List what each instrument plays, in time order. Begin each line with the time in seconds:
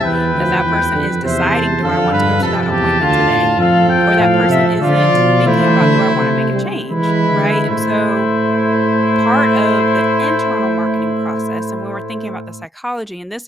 0.04 tuba E2, trombone E3, trumpet B4 G5
0.34 tuba D2, trombone F3
0.64 tuba E2, trombone E3
0.93 tuba F2, trombone D3
1.23 tuba E2, trombone C3, trumpet C5 E5
1.54 trumpet A5
1.82 tuba F2, trombone D3, trumpet A4 F5
2.12 tuba G2, trumpet B4
2.40 tuba F2, trombone C3, trumpet A4 A5
2.71 tuba E2, trumpet G4
3.00 tuba D2, trombone D3, trumpet F4
3.30 tuba A2
3.58 tuba F2, trombone F3, trumpet A4 F5
3.88 tuba F2, trumpet G5
4.19 tuba A2, trumpet A4 F5
4.49 tuba C3, trumpet E5
4.80 tuba D3, trombone F3, trumpet F4 D5
5.13 tuba B2
5.46 tuba E3, trombone A3, trumpet E4 C5
5.81 tuba D3
6.15 tuba C3, trombone A3, trumpet C5
6.53 trombone G3
6.90 tuba E3, trombone G#3, trumpet E4 B4
7.29 tuba D3
7.70 tuba A2, trombone A3, trumpet E4 C5